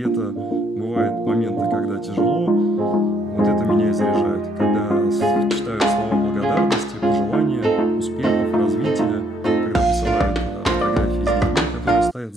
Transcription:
0.05 A#2 F3 A#3 D4 F4 A#4 F5
0.35 D4 F4 A#4
0.51 A#3 D4 F4
0.96 A#3 D4 F4 A#4
1.26 A#3 D4 F4
1.56 D4 F4 A#4
1.72 A#3 D4 F4
2.17 A#3 D4 F4 A#4
2.47 F2 G#3 D#4 F4 G4 D#5
2.78 C4 D#4 G#4
2.93 G#3 D#4 F4
3.38 G#3 C4 D#4 F4 G#4
3.69 G#3 D#4 F4
3.99 C4 D#4 G#4
4.14 G#3 D#4 F4
4.59 G#3 C4 D#4 F4 G#4
4.90 C#2 C#3 G#3 C#4 F4 G#4
5.20 C#4 F4 G#4
5.36 G#3 C#4 F4
5.51 snare
5.80 G#3 C#4 F4 G#4, snare, clap
6.11 G#3 C#4 F4
6.41 C#4 F4 G#4
6.57 G#3 C#4 F4, cross-stick
6.71 snare, clap
7.02 G#3 C#4 F4 G#4
7.33 F2 C3 G3 A3 D#4 F4 A4
7.62 C4 D#4 A4
7.78 A3 D#4 F4
8.23 A3 C4 D#4 F4 A4
8.53 A3 D#4 F4
8.84 C4 D#4 A4
8.99 A3 D#4 F4
9.44 A3 C4 D#4 F4 A4
9.75 A#1 F3 A#3 D4 F4 F5, kick, crash
10.05 D4 F4 A#4
10.20 A#1 A#3 D4 F4 D5, kick
10.36 snare
10.66 A#1 A#3 D4 F4 A#4 C5, snare, clap
10.81 D5
10.96 A#1 A#3 D4 F4, kick
11.26 D4 F4 A#4 D5
11.42 C2 A#3 D4 F4, kick, cross-stick
11.56 snare, clap
11.87 A#1 A#3 D4 F4 A#4 F5

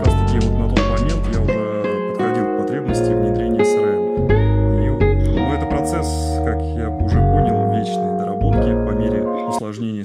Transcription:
0.03 F#1 F#3 F#4 G#5, kick, shaker
0.07 A3 A4 D#5
0.28 shaker
0.41 closed hi-hat, shaker
0.76 C#5, snare, shaker
0.97 shaker
1.10 closed hi-hat, shaker
1.33 F1, shaker
1.49 C5
1.84 G#4 C5
2.18 G#3 D#4 F#4 A#4 C5
2.86 A#1 A#3 F4 G#4 C5
2.91 C#5 D#5
3.59 G#4
4.17 F1
4.29 G#1 G#3 D#4 F#4 A#4
4.33 C#5
5.00 F#1 G#4
5.32 D#2 D#4 A#4 C#5
5.37 A#4 F5 F#5
5.70 D#2
6.99 F2
7.09 F#1 F#3 F#4 G#4
7.14 A#4 F5
7.47 G#1
8.41 G#1
8.51 A#1 A#3 F4 G#4 C5
8.56 C#5 D#5
9.26 F5 C6
9.46 F5 A#5

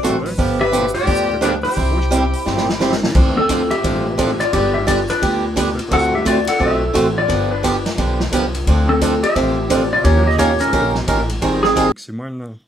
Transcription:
0.03 A1 D3 A3 C4 F#4 A4 C5, cross-stick, closed hi-hat
0.25 B4, open hi-hat
0.38 G1 D3 F3 B3 D4 G4, kick, open hi-hat
0.61 G4 B4 E5
0.72 D3 F3 B3 D4 G4, closed hi-hat
0.94 F4 G4 D5, open hi-hat
1.07 D2 D3 F3 B3 D4 G4, kick, open hi-hat
1.41 D3 F3 B3 D4 G4 B4, cross-stick, closed hi-hat
1.63 E4 G4 C5, open hi-hat
1.76 C2 C3 G3 C4 E4 G4, kick, open hi-hat
2.11 C3 G3 C4 E4 G4, closed hi-hat
2.33 open hi-hat
2.45 G1 C3 G3 C4 E4 G4, snare
2.57 snare
2.69 snare
2.80 C3 G3 C4 E4 G4, snare
2.92 snare
3.03 snare
3.15 D2 D3 F3 C4 D4 A4, kick, crash
3.37 C4 A4
3.49 D3 F3 C4 D4 A4, kick, hi-hat pedal, ride
3.71 G4 E5, ride
3.83 A1 D3 F3 C4 D4 A4, kick, ride
4.18 D3 F3 C4 D4 A4, kick, hi-hat pedal, ride
4.40 F4 D5, ride
4.53 G1 D3 G3 B3 D4 G4 D5, kick, ride
4.74 G4 E5
4.87 D3 G3 B3 D4 G4 D5, kick, hi-hat pedal, ride
5.10 D4 B4, ride
5.21 D2 D3 G3 B3 D4 G4, kick, ride
5.56 D3 G3 B3 D4 G4, kick, hi-hat pedal, ride
5.79 ride
5.91 D2 D3 A3 C4 F#4 A4 F#5, kick, ride
6.15 G4 E5
6.25 D3 A3 C4 F#4 A4 D5, kick, hi-hat pedal, ride
6.47 A4 F#5, ride
6.59 B1 D3 A3 C4 F#4 A4 E5, kick
6.94 A1 D3 A3 C4 F#4 A4, kick, hi-hat pedal, ride
7.18 F4 D5
7.28 G1 D3 F3 B3 D4 G4, kick, ride
7.51 D4 B4
7.63 D3 F3 B3 D4 G4, kick, hi-hat pedal, ride
7.86 snare, ride
7.97 B1 D3 F3 B3 D4 G4, kick, ride
8.20 snare
8.32 C2 D3 F3 B3 D4 G4, kick, hi-hat pedal, ride
8.55 ride
8.67 D2 D3 F3 C4 D4 A4, kick, ride
8.89 C4 A4
9.01 D3 F3 C4 D4 A4, kick, hi-hat pedal, ride
9.23 G4 E5, ride
9.35 A1 D3 F3 C4 D4 A4, kick, ride
9.70 D3 F3 C4 D4 A4, kick, hi-hat pedal, ride
9.76 D5
9.93 F4 D5
10.04 D#2 D#3 A#3 C#4 G4 A#4 C#5, kick, ride
10.26 G4 D#5
10.38 D#3 A#3 C#4 G4 A#4 C#5, kick, hi-hat pedal, ride
10.60 C#4 A#4, ride
10.72 A#1 D#3 A#3 C#4 G4 A#4, kick, ride
10.95 snare
11.07 A1 D#3 A#3 C#4 G4 A#4, kick, hi-hat pedal, ride
11.29 ride
11.41 G#1 D#3 G3 C4 D#4 G#4, kick, ride
11.63 C4 G#4, snare
11.76 D#3 G3 C4 D#4 G#4, kick, hi-hat pedal, ride

